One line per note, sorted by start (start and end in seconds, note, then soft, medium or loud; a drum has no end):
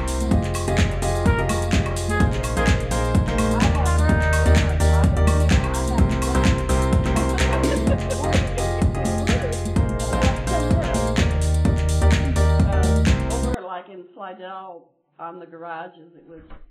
0.00 0.29 C2 loud
0.00 0.29 C3 medium
0.00 0.29 E4 medium
0.00 0.29 G4 medium
0.00 0.29 A#4 medium
0.00 0.29 C5 medium
0.07 open hi-hat loud
0.07 tambourine loud
0.07 cabasa medium
0.21 closed hi-hat medium
0.21 tambourine medium
0.21 high conga medium
0.21 cabasa soft
0.31 0.65 F1 loud
0.31 0.65 F3 medium
0.31 0.65 F4 medium
0.31 0.65 G4 medium
0.31 0.65 G#4 medium
0.31 0.65 D#5 medium
0.31 kick loud
0.31 closed hi-hat medium
0.31 tambourine soft
0.31 cabasa soft
0.44 clap soft
0.44 closed hi-hat soft
0.44 cabasa soft
0.54 open hi-hat loud
0.54 tambourine medium
0.54 cabasa medium
0.54 high woodblock medium
0.68 1.00 F1 loud
0.68 0.91 F3 medium
0.68 0.91 F4 medium
0.68 0.91 G4 medium
0.68 0.91 G#4 medium
0.68 0.91 D#5 loud
0.68 closed hi-hat medium
0.68 tambourine soft
0.68 cabasa soft
0.78 kick loud
0.78 clap loud
0.78 closed hi-hat medium
0.78 cabasa soft
0.91 closed hi-hat soft
0.91 cabasa soft
1.02 1.36 F1 loud
1.02 1.36 F3 medium
1.02 1.36 F4 medium
1.02 1.36 G4 medium
1.02 1.36 G#4 medium
1.02 1.36 D#5 loud
1.02 open hi-hat loud
1.02 tambourine loud
1.02 cabasa medium
1.15 tambourine medium
1.15 cabasa soft
1.26 1.43 A#4 loud
1.26 kick loud
1.26 closed hi-hat medium
1.26 tambourine soft
1.26 cabasa soft
1.39 1.71 F1 loud
1.39 1.62 F3 loud
1.39 1.62 F4 medium
1.39 1.62 G4 medium
1.39 1.62 G#4 medium
1.39 1.62 D#5 loud
1.39 closed hi-hat soft
1.39 cabasa soft
1.49 open hi-hat loud
1.49 tambourine loud
1.49 high conga medium
1.49 cabasa medium
1.49 high woodblock medium
1.62 closed hi-hat soft
1.62 tambourine medium
1.62 cabasa soft
1.73 2.18 F1 loud
1.73 2.18 F3 medium
1.73 2.18 F4 medium
1.73 2.18 G4 medium
1.73 2.18 G#4 medium
1.73 2.18 D#5 medium
1.73 kick loud
1.73 clap loud
1.73 closed hi-hat medium
1.73 tambourine soft
1.73 cabasa soft
1.86 closed hi-hat soft
1.86 cabasa soft
1.86 high woodblock medium
1.96 open hi-hat loud
1.96 tambourine loud
1.96 cabasa medium
2.08 2.25 G#4 medium
2.08 closed hi-hat medium
2.08 tambourine medium
2.08 high conga medium
2.08 cabasa soft
2.20 2.54 A#1 loud
2.20 2.54 A#3 medium
2.20 2.54 D#4 medium
2.20 2.54 G#4 medium
2.20 2.54 A#4 medium
2.20 2.54 C5 medium
2.20 kick loud
2.20 closed hi-hat medium
2.20 tambourine soft
2.20 cabasa soft
2.33 clap soft
2.33 closed hi-hat soft
2.33 cabasa soft
2.43 open hi-hat loud
2.43 tambourine medium
2.43 cabasa medium
2.43 high woodblock medium
2.57 2.89 A#1 loud
2.57 2.80 A#3 medium
2.57 2.80 D#4 medium
2.57 2.72 G#4 medium
2.57 2.80 G#4 medium
2.57 2.80 A#4 medium
2.57 2.80 C5 loud
2.57 closed hi-hat medium
2.57 tambourine medium
2.57 cabasa soft
2.67 kick loud
2.67 clap loud
2.67 closed hi-hat medium
2.67 cabasa soft
2.80 closed hi-hat soft
2.80 cabasa soft
2.91 3.25 A#1 medium
2.91 3.25 A#3 medium
2.91 3.25 D#4 medium
2.91 3.25 G#4 medium
2.91 3.25 A#4 medium
2.91 3.25 C5 loud
2.91 open hi-hat loud
2.91 tambourine medium
2.91 cabasa medium
3.04 tambourine medium
3.04 cabasa soft
3.14 kick loud
3.14 closed hi-hat medium
3.14 tambourine soft
3.14 cabasa soft
3.27 3.60 A#1 loud
3.27 3.51 A#3 medium
3.27 3.51 D#4 medium
3.27 3.51 G#4 medium
3.27 3.51 A#4 medium
3.27 3.51 C5 loud
3.27 clap soft
3.27 closed hi-hat soft
3.27 high conga medium
3.27 cabasa soft
3.38 open hi-hat loud
3.38 tambourine medium
3.38 high conga medium
3.38 cabasa medium
3.38 high woodblock medium
3.51 closed hi-hat soft
3.51 tambourine medium
3.51 cabasa soft
3.62 4.07 D#2 loud
3.62 4.07 D#3 medium
3.62 4.07 D#4 medium
3.62 4.07 G4 medium
3.62 4.07 A#4 medium
3.62 4.07 D5 medium
3.62 kick loud
3.62 clap loud
3.62 closed hi-hat medium
3.62 cabasa soft
3.75 closed hi-hat soft
3.75 cabasa soft
3.75 high woodblock medium
3.86 3.96 F4 medium
3.86 open hi-hat loud
3.86 tambourine medium
3.86 cabasa medium
3.98 4.64 D#4 loud
3.98 closed hi-hat medium
3.98 tambourine medium
3.98 high conga medium
3.98 cabasa soft
4.09 4.43 D#2 loud
4.09 4.43 D#3 medium
4.09 4.43 D#4 medium
4.09 4.43 G4 medium
4.09 4.43 A#4 medium
4.09 4.43 D5 medium
4.09 kick loud
4.09 closed hi-hat medium
4.09 tambourine soft
4.09 cabasa soft
4.22 clap soft
4.22 closed hi-hat soft
4.22 cabasa soft
4.33 open hi-hat loud
4.33 tambourine loud
4.33 cabasa medium
4.33 high woodblock medium
4.46 4.78 D#2 loud
4.46 4.69 D#3 medium
4.46 4.69 D#4 medium
4.46 4.69 G4 medium
4.46 4.69 A#4 medium
4.46 4.69 D5 loud
4.46 closed hi-hat medium
4.46 tambourine medium
4.46 cabasa soft
4.56 kick loud
4.56 clap loud
4.56 closed hi-hat medium
4.56 tambourine soft
4.56 cabasa soft
4.69 closed hi-hat soft
4.69 cabasa soft
4.80 5.14 D#2 medium
4.80 5.14 D#3 medium
4.80 5.14 D#4 medium
4.80 5.14 G4 medium
4.80 5.14 A#4 medium
4.80 5.14 D5 loud
4.80 open hi-hat loud
4.80 tambourine medium
4.80 cabasa medium
4.92 tambourine medium
4.92 cabasa soft
5.04 kick loud
5.04 closed hi-hat medium
5.04 tambourine soft
5.04 cabasa medium
5.17 5.49 D#2 loud
5.17 5.40 D#3 loud
5.17 5.40 D#4 medium
5.17 5.40 G4 medium
5.17 5.40 A#4 medium
5.17 5.40 D5 loud
5.17 closed hi-hat soft
5.17 cabasa soft
5.27 open hi-hat loud
5.27 tambourine loud
5.27 high conga loud
5.27 cabasa medium
5.27 high woodblock medium
5.40 closed hi-hat soft
5.40 tambourine medium
5.40 cabasa soft
5.51 5.96 C2 loud
5.51 5.96 C3 medium
5.51 5.96 E4 medium
5.51 5.96 G4 medium
5.51 5.96 A#4 medium
5.51 5.96 C5 medium
5.51 kick loud
5.51 clap loud
5.51 closed hi-hat medium
5.51 tambourine soft
5.51 cabasa soft
5.64 closed hi-hat soft
5.64 cabasa soft
5.64 high woodblock medium
5.74 open hi-hat loud
5.74 tambourine medium
5.74 cabasa medium
5.87 closed hi-hat medium
5.87 tambourine medium
5.87 high conga medium
5.87 cabasa soft
5.98 6.32 C2 loud
5.98 6.32 C3 medium
5.98 6.32 E4 medium
5.98 6.32 G4 medium
5.98 6.32 A#4 medium
5.98 6.32 C5 medium
5.98 kick loud
5.98 closed hi-hat medium
5.98 tambourine soft
5.98 cabasa soft
6.11 clap soft
6.11 closed hi-hat soft
6.11 high conga medium
6.11 cabasa soft
6.22 open hi-hat loud
6.22 tambourine medium
6.22 cabasa medium
6.22 high woodblock medium
6.35 6.67 C2 loud
6.35 6.58 C3 medium
6.35 6.58 E4 medium
6.35 6.58 G4 medium
6.35 6.58 A#4 medium
6.35 6.58 C5 loud
6.35 closed hi-hat medium
6.35 tambourine medium
6.35 cabasa soft
6.45 kick loud
6.45 clap loud
6.45 closed hi-hat medium
6.45 cabasa soft
6.58 closed hi-hat soft
6.58 cabasa soft
6.69 7.03 C2 loud
6.69 7.03 C3 medium
6.69 7.02 E4 medium
6.69 7.02 G4 medium
6.69 7.02 A#4 medium
6.69 7.02 C5 loud
6.69 open hi-hat loud
6.69 tambourine medium
6.69 cabasa medium
6.82 closed hi-hat soft
6.82 tambourine soft
6.82 cabasa soft
6.93 kick loud
6.93 closed hi-hat medium
6.93 tambourine soft
6.93 cabasa soft
7.05 7.38 C2 loud
7.05 7.29 C3 medium
7.05 7.29 E4 medium
7.05 7.29 G4 medium
7.05 7.29 A#4 medium
7.05 7.29 C5 loud
7.05 clap soft
7.05 closed hi-hat soft
7.05 high conga medium
7.05 cabasa soft
7.16 open hi-hat loud
7.16 tambourine medium
7.16 high conga medium
7.16 cabasa medium
7.16 high woodblock medium
7.29 closed hi-hat soft
7.29 tambourine medium
7.29 cabasa soft
7.40 7.85 C2 loud
7.40 7.85 C3 medium
7.40 7.85 E4 medium
7.40 7.85 G4 medium
7.40 7.85 A#4 medium
7.40 7.85 C5 medium
7.40 clap loud
7.40 closed hi-hat medium
7.40 tambourine soft
7.40 cabasa soft
7.53 closed hi-hat soft
7.53 cabasa soft
7.53 high woodblock medium
7.63 snare medium
7.63 open hi-hat loud
7.63 tambourine medium
7.63 cabasa medium
7.76 closed hi-hat medium
7.76 tambourine soft
7.76 high conga medium
7.76 cabasa soft
7.87 8.21 F1 loud
7.87 8.21 F3 medium
7.87 8.21 F4 medium
7.87 8.21 G4 medium
7.87 8.21 G#4 medium
7.87 8.21 D#5 medium
7.87 kick loud
7.87 closed hi-hat medium
7.87 tambourine soft
8.00 clap soft
8.00 closed hi-hat soft
8.10 open hi-hat loud
8.10 tambourine medium
8.24 8.56 F1 medium
8.24 8.47 F3 medium
8.24 8.47 F4 medium
8.24 8.47 G4 medium
8.24 8.47 G#4 medium
8.24 8.47 D#5 loud
8.24 closed hi-hat medium
8.24 tambourine soft
8.34 kick loud
8.34 clap loud
8.34 closed hi-hat medium
8.34 tambourine soft
8.47 closed hi-hat soft
8.58 8.92 F1 medium
8.58 8.91 F3 medium
8.58 8.91 F4 medium
8.58 8.91 G4 medium
8.58 8.91 G#4 medium
8.58 8.91 D#5 medium
8.58 open hi-hat loud
8.58 tambourine medium
8.71 tambourine soft
8.82 kick loud
8.82 closed hi-hat medium
8.82 tambourine soft
8.95 9.27 F1 loud
8.95 9.18 F3 medium
8.95 9.18 F4 medium
8.95 9.18 G4 medium
8.95 9.18 G#4 medium
8.95 9.18 D#5 loud
8.95 closed hi-hat soft
9.05 open hi-hat loud
9.05 tambourine medium
9.05 high conga loud
9.18 closed hi-hat soft
9.18 tambourine medium
9.29 9.74 F1 loud
9.29 9.74 F3 medium
9.29 9.74 F4 medium
9.29 9.74 G4 medium
9.29 9.74 G#4 medium
9.29 9.74 D#5 medium
9.29 kick loud
9.29 clap loud
9.29 closed hi-hat medium
9.29 tambourine soft
9.42 closed hi-hat soft
9.52 open hi-hat loud
9.52 tambourine medium
9.65 closed hi-hat medium
9.65 tambourine soft
9.65 high conga medium
9.76 10.10 A#1 loud
9.76 10.10 A#3 medium
9.76 10.10 D#4 medium
9.76 10.10 G#4 medium
9.76 10.10 A#4 medium
9.76 10.10 C5 medium
9.76 kick loud
9.76 closed hi-hat medium
9.76 tambourine soft
9.89 closed hi-hat soft
9.89 high conga medium
9.99 open hi-hat loud
9.99 tambourine medium
10.13 10.45 A#1 loud
10.13 10.36 A#3 medium
10.13 10.36 D#4 medium
10.13 10.36 G#4 medium
10.13 10.36 A#4 medium
10.13 10.36 C5 loud
10.13 closed hi-hat medium
10.13 tambourine medium
10.23 kick loud
10.23 clap loud
10.23 closed hi-hat medium
10.23 tambourine soft
10.36 closed hi-hat soft
10.47 10.81 A#1 medium
10.47 10.80 A#3 medium
10.47 10.80 D#4 medium
10.47 10.80 G#4 medium
10.47 10.80 A#4 medium
10.47 10.80 C5 loud
10.47 open hi-hat loud
10.47 tambourine loud
10.60 closed hi-hat soft
10.60 tambourine medium
10.71 kick loud
10.71 closed hi-hat medium
10.71 tambourine soft
10.83 11.16 A#1 medium
10.83 11.07 A#3 medium
10.83 11.07 D#4 medium
10.83 11.07 G#4 medium
10.83 11.07 A#4 medium
10.83 11.07 C5 loud
10.83 clap soft
10.83 closed hi-hat soft
10.94 open hi-hat loud
10.94 tambourine loud
10.94 high conga loud
11.07 closed hi-hat soft
11.07 tambourine medium
11.18 11.63 D#2 medium
11.18 11.63 D#3 medium
11.18 11.63 D#4 medium
11.18 11.63 G4 medium
11.18 11.63 A#4 medium
11.18 11.63 D5 medium
11.18 kick loud
11.18 clap loud
11.18 closed hi-hat medium
11.18 tambourine soft
11.31 closed hi-hat soft
11.42 open hi-hat loud
11.42 tambourine medium
11.54 closed hi-hat medium
11.54 tambourine medium
11.65 11.99 D#2 medium
11.65 11.99 D#3 medium
11.65 11.99 D#4 medium
11.65 11.99 G4 medium
11.65 11.99 A#4 medium
11.65 11.99 D5 medium
11.65 kick loud
11.65 closed hi-hat medium
11.65 tambourine soft
11.78 clap soft
11.78 closed hi-hat soft
11.89 open hi-hat loud
11.89 tambourine medium
12.01 12.34 D#2 loud
12.01 12.25 D#3 medium
12.01 12.25 D#4 medium
12.01 12.25 G4 medium
12.01 12.25 A#4 medium
12.01 12.25 D5 loud
12.01 closed hi-hat medium
12.01 tambourine soft
12.12 kick loud
12.12 clap loud
12.12 closed hi-hat medium
12.12 tambourine soft
12.25 closed hi-hat soft
12.36 12.70 D#2 medium
12.36 12.69 D#3 medium
12.36 12.69 D#4 medium
12.36 12.69 G4 medium
12.36 12.69 A#4 medium
12.36 12.69 D5 loud
12.36 open hi-hat loud
12.36 tambourine medium
12.49 tambourine medium
12.60 kick loud
12.60 closed hi-hat medium
12.60 tambourine soft
12.72 13.05 D#2 loud
12.72 12.96 D#3 medium
12.72 12.96 D#4 medium
12.72 12.96 G4 medium
12.72 12.96 A#4 medium
12.72 12.96 D5 loud
12.72 closed hi-hat soft
12.83 open hi-hat loud
12.83 tambourine loud
12.83 high conga loud
12.96 closed hi-hat soft
12.96 tambourine medium
13.07 13.52 C2 loud
13.07 13.52 C3 medium
13.07 13.51 E4 medium
13.07 13.51 G4 medium
13.07 13.52 A#4 medium
13.07 13.51 C5 medium
13.07 kick loud
13.07 clap loud
13.07 closed hi-hat medium
13.20 closed hi-hat soft
13.30 open hi-hat loud
13.30 tambourine medium
13.43 closed hi-hat soft
13.43 tambourine medium
13.43 high conga medium